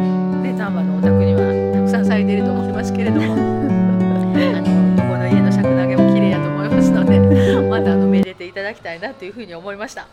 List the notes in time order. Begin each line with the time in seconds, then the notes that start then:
Already playing: D3 F#3 F#4
0.32 D4
0.67 F#3
1.03 G2
1.38 G4
1.73 G3
2.06 G4
2.40 B3
2.74 G3
3.06 A2
3.37 F#4
3.69 F#3
4.00 F#4
4.34 D4
4.66 F#3
4.98 B2
5.31 G3 D4
5.64 C3
5.97 G3 E4
6.32 D3
6.70 F#3 C4
7.07 G2
7.47 G4
7.85 G3